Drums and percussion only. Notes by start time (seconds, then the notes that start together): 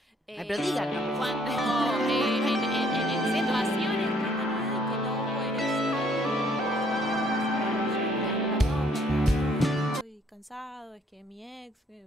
8.60 kick, closed hi-hat, tambourine
8.94 closed hi-hat, tambourine
9.26 kick, closed hi-hat, tambourine
9.61 snare, closed hi-hat
9.77 tambourine
9.94 closed hi-hat, tambourine